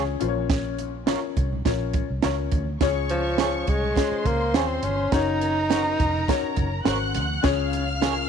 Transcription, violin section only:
2.81 3.95 C#5 medium
2.81 3.95 C#6 medium
3.95 5.09 C5 medium
3.95 5.10 C6 medium
5.13 6.83 A#4 medium
5.13 6.83 A#5 medium
6.87 7.43 F#5 medium
6.87 7.43 F#6 medium
7.43 8.28 F5 medium
7.43 8.28 F6 loud

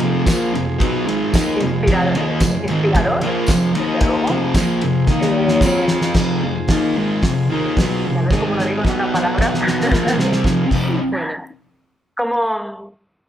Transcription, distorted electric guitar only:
0.00 0.26 F2 medium
0.00 0.25 C3 loud
0.00 0.25 F3 loud
0.26 0.53 A#2 medium
0.26 0.53 F3 medium
0.26 0.53 A#3 medium
0.53 0.75 F2 medium
0.53 0.76 C3 medium
0.78 1.06 B2 medium
0.78 1.06 F#3 loud
0.78 1.07 B3 loud
1.05 1.33 G#2 medium
1.05 1.32 D#3 loud
1.05 1.34 G#3 loud
1.33 1.60 D#3 medium
1.33 1.61 A#3 loud
1.33 1.61 D#4 loud
1.61 1.83 F2 medium
1.61 1.83 C3 medium
1.89 2.15 F2 loud
1.89 2.14 C3 loud
1.89 2.15 F3 loud
2.15 2.41 D#3 medium
2.15 2.42 A#3 loud
2.15 2.42 D#4 loud
2.42 2.63 F2 medium
2.42 2.64 C3 medium
2.69 2.95 G#2 medium
2.69 2.95 D#3 loud
2.69 2.95 G#3 loud
2.96 3.17 F2 medium
2.96 3.18 C3 medium
3.23 3.49 A#2 loud
3.23 3.49 F3 loud
3.23 3.49 A#3 loud
3.49 3.75 F2 medium
3.49 3.75 C3 loud
3.49 3.76 F3 loud
3.75 4.28 D#3 medium
3.75 4.29 A#3 medium
3.75 4.29 D#4 loud
4.29 4.55 F2 medium
4.29 4.56 C3 medium
4.29 4.55 F3 loud
4.56 4.82 A#2 medium
4.56 4.82 F3 medium
4.56 4.83 A#3 medium
4.82 5.04 F2 medium
4.82 5.04 C3 medium
5.10 5.62 D#3 medium
5.10 5.63 A#3 loud
5.10 5.63 D#4 medium
5.63 6.15 F3 medium
5.63 6.16 C4 loud
5.63 6.16 F4 loud
6.16 6.42 F2 medium
6.16 6.42 C3 medium
6.16 6.43 F3 loud
6.44 6.65 F2 medium
6.44 6.65 C3 medium
6.70 6.96 D#3 loud
6.70 6.96 A#3 medium
6.70 6.96 D#4 medium
6.96 7.22 G#2 medium
6.96 7.23 D#3 medium
6.96 7.23 G#3 medium
7.24 7.45 F2 medium
7.24 7.45 C3 medium
7.50 7.76 D#3 medium
7.50 7.76 A#3 loud
7.50 7.77 D#4 loud
7.79 8.04 B2 medium
7.79 8.04 F#3 medium
7.79 8.04 B3 loud
8.07 8.27 F2 medium
8.07 8.27 C3 medium
8.31 8.83 G#2 loud
8.31 8.84 D#3 medium
8.31 8.85 G#3 loud
8.85 9.91 B2 medium
8.85 9.91 F#3 medium
8.85 9.91 B3 loud
9.91 10.16 A#2 medium
9.91 10.17 F3 medium
9.91 10.18 A#3 medium
10.17 10.43 C3 medium
10.17 10.44 G3 medium
10.17 10.44 C4 medium
10.44 10.61 F2 medium
10.44 10.61 C3 loud
10.44 10.61 F3 loud
10.71 10.93 F2 medium
10.71 10.94 C3 medium
10.71 10.94 F3 medium

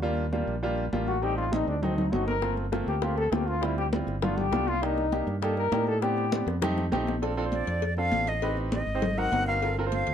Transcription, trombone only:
1.08 1.25 F#4 loud
1.23 1.37 G4 loud
1.37 1.55 F4 loud
1.53 1.67 D#4 loud
1.68 1.85 D4 medium
1.83 1.97 C4 medium
1.97 2.14 D#4 medium
2.13 2.27 F#4 medium
2.28 2.56 A#4 loud
2.88 3.05 G4 medium
3.04 3.17 F4 medium
3.17 3.35 A4 loud
3.34 3.49 G4 loud
3.48 3.66 F4 loud
3.64 3.77 E4 medium
3.78 3.87 G4 loud
4.23 4.40 F4 loud
4.38 4.69 G4 loud
4.68 4.85 F4 loud
4.83 5.28 D#4 loud
5.43 5.56 A4 medium
5.57 5.85 A#4 loud
5.88 6.04 A4 loud
6.02 6.47 G4 loud

